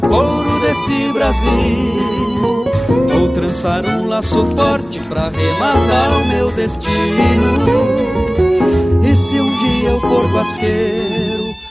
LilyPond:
<<
  \new Staff \with { instrumentName = "Nylon-string guitar" } { \time 6/8 \key bes \minor \tempo 4. = 42 r2 aes'8 bes'16 des''16 | c''2~ c''8 r8 | r2 c''8 bes'16 ges'16 | aes'2~ aes'8 r8 | }
  \new Staff \with { instrumentName = "Upright piano" } { \time 6/8 \key bes \minor <f bes des' aes'>4 r8 <f bes des' aes'>4 r8 | <f bes c' bes'>4 r8 <f bes c' ees'>4 r8 | <f bes des' aes'>4 r8 <f bes des' aes'>4 r8 | <f c' ees' aes'>4 r8 <f c' ees' aes'>4 r8 | }
  \new Staff \with { instrumentName = "Upright piano" } { \clef bass \time 6/8 \key bes \minor <bes,, bes,>2. | <c, c>2. | <bes,, bes,>2. | <f,, f,>2. | }
>>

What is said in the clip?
couro desse Brasil, trançar um laço forte pra rematar o meu destino. E se um dia eu for guasqueiro